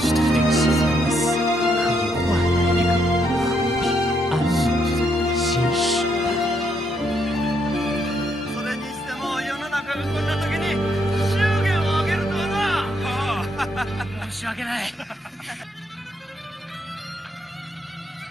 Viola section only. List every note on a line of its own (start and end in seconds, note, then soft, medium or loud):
0.04 1.05 C4 medium
1.07 1.60 A#3 medium
1.59 2.14 A3 medium
2.14 4.39 A#3 medium
4.40 5.00 C4 medium
5.00 5.63 A#3 medium
5.63 6.96 G3 medium
6.99 9.21 F3 soft
9.95 13.94 A#3 medium
9.95 13.94 A4 medium